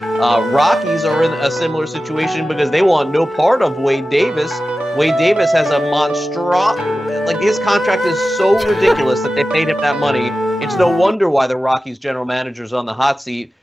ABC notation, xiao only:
X:1
M:4/4
L:1/16
Q:1/4=108
K:none
V:1 name="Xiao"
A2 B2 d2 d2 B4 z3/2 B/2 A2 | ^F2 B2 A8- A2 B2- | B2 d2 e2 e2 d4 z2 B2 | A2 d2 B8- B2 A2- |
A2 B2 d2 d B A4 ^F3 E |]